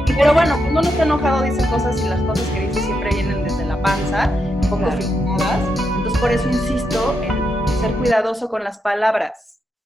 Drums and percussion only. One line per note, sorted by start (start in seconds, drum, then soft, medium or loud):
0.07 kick loud
0.07 floor tom loud
0.07 crash loud
0.07 tambourine medium
0.45 tambourine medium
0.64 floor tom medium
0.83 snare loud
0.83 tambourine medium
1.59 kick medium
1.59 floor tom medium
1.59 tambourine medium
1.97 tambourine medium
2.16 floor tom medium
2.35 snare loud
2.35 tambourine medium
2.55 floor tom medium
2.73 tambourine medium
3.11 kick loud
3.11 floor tom loud
3.11 tambourine medium
3.49 tambourine medium
3.68 floor tom medium
3.86 snare loud
3.86 tambourine medium
4.25 kick loud
4.63 kick medium
4.63 floor tom medium
4.63 tambourine medium
5.01 tambourine medium
5.19 floor tom medium
5.38 snare loud
5.38 tambourine medium
5.58 floor tom medium
5.76 tambourine medium
6.14 kick loud
6.14 floor tom loud
6.14 tambourine medium
6.52 tambourine medium
6.72 floor tom medium
6.91 snare medium
6.91 tambourine medium
7.29 floor tom medium
7.67 kick medium
7.67 floor tom medium
7.67 tambourine medium
8.05 tambourine medium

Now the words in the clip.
Pero bueno, cuando uno está enojado dice cosas y las cosas que dice siempre vienen desde la panza, poco filtradas. Entonces, por eso insisto en ser cuidadoso con las palabras.